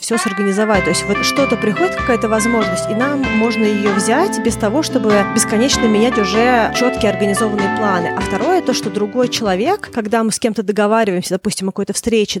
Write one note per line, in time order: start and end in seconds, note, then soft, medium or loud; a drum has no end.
0.13 0.62 G4 medium
0.62 0.74 F4 medium
0.74 1.23 C2 medium
0.74 1.14 C3 medium
0.74 1.15 E3 medium
0.74 1.15 G3 medium
0.74 1.15 C4 medium
0.74 1.14 E4 medium
0.74 1.14 C5 medium
0.74 1.13 C5 medium
0.74 kick loud
0.74 closed hi-hat medium
1.14 1.37 G3 soft
1.14 1.37 C4 soft
1.14 1.37 E4 medium
1.14 1.36 C5 soft
1.14 1.73 D5 medium
1.14 closed hi-hat medium
1.37 1.90 D2 medium
1.37 1.77 C3 medium
1.37 1.77 E3 medium
1.37 1.77 G3 medium
1.37 1.78 C4 medium
1.37 1.76 E4 medium
1.37 1.75 C5 medium
1.37 cross-stick medium
1.37 closed hi-hat medium
1.76 1.97 G3 soft
1.76 1.98 C4 soft
1.76 1.99 E4 soft
1.76 1.99 C5 soft
1.76 1.97 E5 medium
1.76 closed hi-hat medium
1.98 2.52 C2 medium
1.98 2.39 G3 soft
1.98 2.39 C4 medium
1.98 2.39 E4 medium
1.98 2.38 C5 medium
1.98 2.36 D5 medium
1.98 kick loud
1.98 closed hi-hat medium
2.38 2.61 G3 soft
2.38 2.62 C4 soft
2.38 2.62 E4 soft
2.38 2.60 C5 medium
2.38 2.61 C5 soft
2.38 closed hi-hat medium
2.61 3.15 B1 medium
2.61 3.02 E3 medium
2.61 3.02 G3 medium
2.61 3.02 C4 medium
2.61 3.02 E4 medium
2.61 3.00 C5 medium
2.61 3.00 E5 medium
2.61 cross-stick medium
2.61 closed hi-hat medium
3.01 3.25 G3 soft
3.01 3.24 C4 soft
3.01 3.24 E4 soft
3.01 3.24 C5 soft
3.01 3.07 D5 medium
3.01 closed hi-hat medium
3.23 4.20 A1 medium
3.23 3.64 A2 medium
3.23 3.64 E3 medium
3.23 3.64 A3 medium
3.23 3.64 C4 medium
3.23 3.63 E4 medium
3.23 3.62 A4 medium
3.23 3.88 C5 medium
3.23 kick loud
3.23 closed hi-hat medium
3.64 3.85 A3 soft
3.64 3.86 C4 soft
3.64 3.86 E4 medium
3.64 3.86 A4 medium
3.64 closed hi-hat medium
3.85 4.26 A2 medium
3.85 4.26 E3 medium
3.85 4.26 A3 medium
3.85 4.26 C4 medium
3.85 4.26 E4 medium
3.85 4.44 A4 medium
3.85 4.24 A4 medium
3.85 cross-stick loud
3.85 closed hi-hat medium
4.26 4.46 A3 soft
4.26 4.48 C4 soft
4.26 4.49 E4 soft
4.26 4.48 A4 soft
4.26 closed hi-hat medium
4.48 5.01 B1 medium
4.48 4.88 A3 soft
4.48 4.88 C4 medium
4.48 4.89 E4 medium
4.48 4.88 A4 medium
4.48 kick medium
4.48 closed hi-hat medium
4.89 5.10 A3 soft
4.89 5.11 C4 soft
4.89 5.11 E4 medium
4.89 5.11 A4 medium
4.89 closed hi-hat medium
5.10 5.63 C2 medium
5.10 5.50 A2 medium
5.10 5.51 E3 medium
5.10 5.51 A3 medium
5.10 5.51 C4 medium
5.10 5.50 E4 medium
5.10 5.69 G4 medium
5.10 5.50 A4 medium
5.10 cross-stick loud
5.10 closed hi-hat medium
5.50 5.73 A3 soft
5.50 5.73 C4 soft
5.50 5.73 E4 soft
5.50 5.73 A4 soft
5.50 closed hi-hat medium
5.72 6.69 D2 medium
5.72 6.13 D3 medium
5.72 6.13 A3 medium
5.72 6.13 C4 medium
5.72 6.12 F#4 medium
5.72 6.10 A4 medium
5.72 6.12 C5 medium
5.72 kick loud
5.72 closed hi-hat medium
6.11 6.35 C4 soft
6.11 6.35 F#4 soft
6.11 6.34 A4 medium
6.11 6.74 D5 loud
6.11 closed hi-hat medium
6.34 6.75 D3 medium
6.34 6.75 A3 medium
6.34 6.75 C4 medium
6.34 6.75 F#4 medium
6.34 6.74 A4 medium
6.34 cross-stick loud
6.34 closed hi-hat medium
6.74 6.97 C4 soft
6.74 6.98 F#4 soft
6.74 6.97 A4 soft
6.74 7.33 E5 loud
6.74 closed hi-hat medium
6.96 7.50 B1 medium
6.96 7.37 A3 medium
6.96 7.38 C4 medium
6.96 7.38 F#4 medium
6.96 7.37 A4 medium
6.96 kick medium
6.96 closed hi-hat medium
7.37 7.60 C4 soft
7.37 7.60 F#4 soft
7.37 7.60 A4 medium
7.37 7.43 D5 medium
7.37 closed hi-hat medium
7.58 8.12 A1 medium
7.58 8.00 D3 medium
7.58 8.00 A3 medium
7.58 8.00 C4 medium
7.58 8.00 F#4 medium
7.58 8.17 A4 medium
7.58 7.99 A4 medium
7.58 cross-stick loud
7.58 closed hi-hat medium
7.99 8.22 F#4 soft
7.99 8.22 A4 soft
7.99 closed hi-hat medium
8.03 8.21 C4 soft
8.20 9.17 G1 medium
8.20 8.61 G3 medium
8.20 8.62 D4 medium
8.20 8.62 G4 medium
8.20 10.04 B4 medium
8.20 8.60 B4 medium
8.20 kick medium
8.20 snare medium
8.41 snare soft
8.62 8.83 D4 soft
8.62 8.83 G4 medium
8.62 8.84 B4 medium
8.72 snare medium
8.83 9.23 G3 medium
8.83 9.24 D4 medium
8.83 9.23 G4 medium
8.83 9.21 B4 medium
8.83 high tom medium
9.22 9.45 D4 soft
9.22 9.46 G4 soft
9.22 9.45 B4 medium
9.22 high tom medium
9.35 mid tom medium
9.45 10.42 D2 medium
9.45 9.86 G3 medium
9.45 9.86 D4 medium
9.45 9.85 G4 medium
9.45 9.84 B4 medium
9.45 kick medium
9.66 mid tom medium
9.85 10.07 D4 soft
9.85 10.07 G4 medium
9.85 10.07 B4 medium
9.85 mid tom medium
10.07 10.48 G3 medium
10.07 10.48 D4 medium
10.07 10.48 G4 medium
10.07 10.46 B4 medium
10.07 mid tom medium
10.29 floor tom medium
10.47 10.72 D4 soft
10.47 10.71 G4 medium
10.47 10.70 B4 medium
10.47 floor tom medium
10.59 floor tom medium